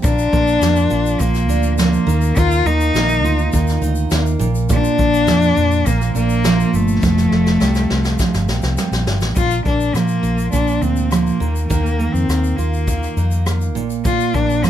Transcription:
0.02 A#1 A#2 D4 F4, kick, shaker
0.18 shaker
0.33 A#1 A#3, kick, shaker
0.47 shaker
0.61 F2 F3, snare, shaker
0.76 shaker
0.90 A#1 F4, shaker
1.06 shaker
1.19 A#1 A#2 A#3, kick, shaker
1.34 snare, shaker
1.48 D2 D4, shaker
1.63 shaker
1.78 F3 A#3, snare, shaker
1.93 shaker
2.07 D#2 D#3, shaker
2.21 shaker
2.24 shaker
2.36 D#2 D#3 F4, kick, shaker
2.51 shaker
2.65 D#2 A#3 D#4, shaker
2.80 shaker
2.94 A#1 A#3, snare, shaker
3.09 shaker
3.23 D2 F4, shaker
3.38 shaker
3.53 D#2 D#3, kick, shaker
3.54 shaker
3.67 snare, shaker
3.82 D2 D#4, shaker
3.95 shaker
4.11 D#2 A#3, snare, shaker
4.26 shaker
4.39 A#1 A#2, shaker
4.55 shaker
4.69 A#2 D4 F4, kick, shaker
4.84 shaker
4.99 A#1, kick, shaker
5.14 shaker
5.27 F2 F3, snare, shaker
5.42 shaker
5.56 F2 F4, shaker
5.71 shaker
5.86 A#1 A#2 A#3, kick, shaker
6.01 snare, shaker
6.15 A#1 A#3 D4, shaker
6.29 shaker
6.44 F3, snare, shaker
6.60 shaker
6.74 G1 A3, shaker
6.88 shaker
7.03 F1 F2 F4, kick, snare, shaker
7.18 snare, shaker
7.32 F1 A3, snare
7.46 snare, shaker
7.60 C2 G3, snare, shaker
7.75 snare, shaker
7.90 C2 F4, snare
8.05 snare, shaker
8.19 F2, kick, snare, shaker
8.34 G1, snare, shaker
8.48 A#1 C4, snare, shaker
8.62 C2, snare, shaker
8.77 G3, snare, shaker
8.92 A#1, snare, shaker
9.07 G1, snare, shaker
9.21 A1, snare, shaker
9.35 A#1 A#2 F4, kick, shaker
9.51 shaker
9.65 A#1 A#3 D4, kick, shaker
9.80 shaker
9.94 A#2 F3 A#3, cross-stick, shaker
10.08 shaker
10.23 A#1 F4, shaker
10.38 shaker
10.39 shaker
10.52 A#1 A#2 D4, kick, shaker
10.67 shaker
10.81 D2 C4 D4, shaker
10.96 shaker
11.10 F3 A#3, cross-stick, shaker
11.27 shaker
11.40 D#2 D#3, shaker
11.56 shaker
11.67 D#2 D#3 A#3, kick, shaker
11.86 shaker
11.99 A#3, shaker
12.12 F2 C4, shaker
12.28 D#2 A#3, cross-stick, shaker
12.44 shaker
12.56 D#2 A#3 F4, shaker
12.74 shaker
12.88 D#3, kick, shaker
13.03 cross-stick, shaker
13.17 F2 D#4, shaker
13.31 shaker
13.46 A#3, cross-stick, shaker
13.61 shaker
13.75 A#1 A#2, shaker
13.90 shaker
14.05 A#2 F4, kick, shaker
14.20 shaker
14.34 A#1 A#3 D4, kick, shaker
14.50 shaker
14.64 A#2 F3 A#3, cross-stick, shaker

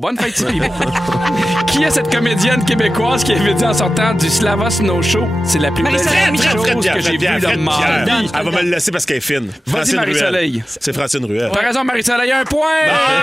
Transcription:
0.48 F2 F3 A#4, impact
1.70 D#3
2.91 D3
4.11 C3
4.71 C3
5.29 A#2 F3
6.67 F3
7.40 D4 A#4
7.68 F3

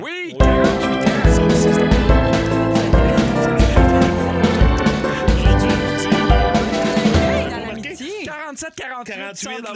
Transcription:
0.40 C2 C3 G3 C4 E4 G4 C5, kick, closed hi-hat
0.64 snare, closed hi-hat
0.82 C4 E4 G4 C5, closed hi-hat
1.06 A4, snare, closed hi-hat
1.23 E2 E3 G#3 D4 E4 G#4 B4, kick, closed hi-hat
1.42 G4
1.49 B3 D4 G#4, snare, closed hi-hat
1.66 D4 E4 G#4 B4, closed hi-hat
1.91 C4 E4 A4, kick, snare, closed hi-hat
2.09 A1 A2 E3 C4 E4 A4 C5, kick, closed hi-hat
2.33 snare, closed hi-hat
2.51 C4 E4 A4 C5, closed hi-hat
2.75 snare, closed hi-hat
2.93 C2 C3 E3 A#3 D4 E4 A#4 C5, kick, closed hi-hat
3.17 snare, closed hi-hat
3.35 D4 E4 A#4 D5, closed hi-hat
3.59 kick, snare, closed hi-hat
3.76 F1 F2 F3 A3 C4 F4 A4 C5, kick, closed hi-hat
4.01 snare, closed hi-hat
4.17 C4 F4 G4 A4 B4, closed hi-hat
4.42 C4 F#4 A4, snare, closed hi-hat
4.59 D2 D3 F#3 C4 D4 F#4 A4 C5, kick, closed hi-hat
4.86 snare, closed hi-hat
5.04 D4 F#4 A4 C5, closed hi-hat
5.26 B4, kick, snare, closed hi-hat
5.44 G1 G2 D3 B3 D4 G4 B4 C5 D5, kick, closed hi-hat
5.68 D4 G4 B4, snare, closed hi-hat
5.87 D4 G4 B4 D5, closed hi-hat
6.12 snare, closed hi-hat
6.30 D4 G4 B4 F5, kick, closed hi-hat
6.54 snare, closed hi-hat
6.72 D4 G4 B4 E5, snare
6.84 snare
6.96 snare
7.05 snare
7.14 C2 E3 C4 E4 G4 C5 E5, snare, floor tom, splash

